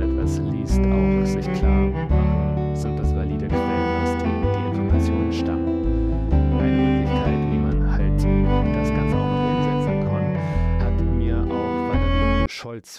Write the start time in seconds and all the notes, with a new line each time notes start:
Already playing: C2 E3 G3 C4
0.02 E4
0.21 E2 D3
0.49 C3
0.69 B1 B2 G3
0.96 D3
1.16 B3
1.44 F#3 G4
1.62 C2 G3 B3
1.91 D3 E3
2.09 D2 D3 F#3 A3 D4 F#4
2.38 A3
2.57 F#4
2.85 F#4
3.03 D2 F#4
3.31 A3
3.49 E2 E3 G3 B3 G4
3.77 E3
3.99 B3
4.24 A3 G4
4.43 G2 B3
4.72 E3 G3
4.89 E2 E3 A3 B3 C4
4.94 E4
5.19 E3
5.39 C4
5.67 E4
5.84 A1 C4
6.12 E3
6.31 D2 D3 G3 C4 G4
6.52 B3
6.60 G3 C4
6.79 G4
7.07 B3 G4
7.24 D2 D3 A3 C4 F#4
7.52 A3
7.71 G1 G2
8.00 D3
8.19 G3 D4
8.46 B3 G4
8.65 B1 A3 D4
8.93 D3
9.12 G1 G2 B3
9.40 B3
9.58 D3
9.87 G3 D4
10.05 G2 F#3
10.32 F#2 E3
10.52 E1 E2
10.81 G3
10.99 E3
11.28 B3
11.47 B3 G4
11.74 B3
11.92 E1 E2 C#4
12.22 A3
12.39 E3